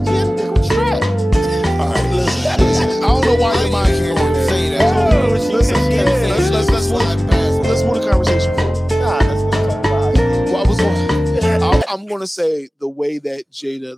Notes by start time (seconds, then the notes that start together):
Already playing: G1 A3 B3 D4 F4
0.06 G2 D3 F3 B3 F4 A4, closed hi-hat, tambourine, shaker
0.24 tambourine, shaker
0.37 F3 B3 F4, closed hi-hat, tambourine, shaker
0.55 G1, kick, tambourine, shaker
0.68 D2 D3 F3 B3 F4 B4, cross-stick, closed hi-hat, tambourine, shaker
0.87 shaker
1.00 G2 F3 B3 F4, cross-stick, closed hi-hat, tambourine, shaker
1.18 A4, shaker
1.32 D2 G2 D3 F3 B3 F4 A4, kick, closed hi-hat, tambourine, shaker
1.51 shaker
1.63 E2 B3 F4 G4, cross-stick, closed hi-hat, tambourine, shaker
1.81 tambourine, shaker
1.95 B1 D3 F3 B3, cross-stick, closed hi-hat, tambourine, shaker
1.99 F4
2.13 shaker
2.27 F1 F3 B3 F4, cross-stick, closed hi-hat, tambourine, shaker
2.45 tambourine, shaker
2.57 E1 E3 G3 B3 D4 G4, kick, closed hi-hat, tambourine, shaker
2.61 D4 A4
2.76 tambourine, shaker
2.90 B3 D4 G4, closed hi-hat, tambourine, shaker
3.08 E1, kick, shaker
3.21 E3 B3 D4 G4 B4, cross-stick, closed hi-hat, tambourine, shaker
3.39 shaker
3.52 E1 B3 D4 G4, cross-stick, closed hi-hat, tambourine, shaker
3.71 shaker
3.84 E3 B3 D4 G4, kick, closed hi-hat, tambourine, shaker
4.03 shaker
4.16 E1 B3 D4 G4 A4, cross-stick, closed hi-hat, tambourine, shaker
4.34 tambourine, shaker
4.48 E3 B3 D4 G4, cross-stick, closed hi-hat, tambourine, shaker
4.65 shaker
4.78 F1 E3 G3 B3 D4 G4 A4, cross-stick, closed hi-hat, tambourine, shaker
4.82 B3
4.97 tambourine, shaker
5.09 G1 G2 D3 F3 A3 B3 D4 B4, kick, closed hi-hat, shaker
5.13 B3 D4 F4
5.29 shaker
5.42 F3 B3 D4, closed hi-hat, shaker
5.60 G1, kick, shaker
5.73 D2 G2 D3 F3 B3 D4 B4, cross-stick, closed hi-hat, shaker
5.92 shaker
6.04 B1 F3 B3 D4, cross-stick, closed hi-hat, shaker
6.23 shaker
6.36 D2 D3 F3 B3 D4 G4, closed hi-hat, shaker
6.56 shaker
6.68 F1 F3 B3 D4, kick, cross-stick, closed hi-hat, shaker
6.86 shaker
6.99 G1 G2 D3 F3 B3 D4, cross-stick, closed hi-hat, shaker
7.18 shaker
7.29 F1 A3 C4 D#4, kick, cross-stick, closed hi-hat, shaker
7.33 D#3 G4 A4
7.49 shaker
7.62 F1 F2 C3 D#3 A3 D#4 C5, closed hi-hat, shaker
7.81 shaker
7.94 D#3 A3 D#4, closed hi-hat, shaker
8.13 F1, kick, shaker
8.26 F2 C3 D#3 A3 D#4 C5, cross-stick, closed hi-hat, shaker
8.44 shaker
8.57 F1 D#3 A3 D#4, cross-stick, closed hi-hat, shaker
8.75 shaker
8.88 C3 D#3 A3 D#4 A4, closed hi-hat, shaker
9.08 shaker
9.20 G1 D#3 A3 D#4, kick, cross-stick, closed hi-hat, shaker
9.38 shaker
9.52 F2 C3 D#3 A3 D#4, cross-stick, closed hi-hat, shaker
9.70 shaker
9.83 G1 D#3 A3 D#4 A4, cross-stick, closed hi-hat, shaker
10.02 shaker
10.13 A#1 A#2 F3 C4 D4 F4, kick, closed hi-hat, tambourine, shaker
10.18 A#4 A5
10.33 tambourine, shaker
10.46 F3 D4, closed hi-hat, tambourine, shaker
10.65 A#1, kick, shaker
10.78 F2 A#2 F3 D4 A#4, cross-stick, closed hi-hat, tambourine, shaker
10.96 shaker
11.09 D2 F3 D4, cross-stick, closed hi-hat, tambourine, shaker
11.26 shaker
11.40 F2 A#2 F3 A3 D4 A4, closed hi-hat, tambourine, shaker
11.59 shaker
11.71 A#1 A3 C4 D4 F4 A4, kick, cross-stick, closed hi-hat, tambourine, shaker
11.76 F3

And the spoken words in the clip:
She had a nigga with the strap. In? All right, listen, listen. I don't know why I your mind even keep hear going him there. say that. Oh, So, she, listen, cause she Kevin is. let's- let's- let's move- sliding past me. Let's move the conversation forward. Nah, let's let's talk about how she hit. Well, I was going. I'll, I'm going to say the way that Jada.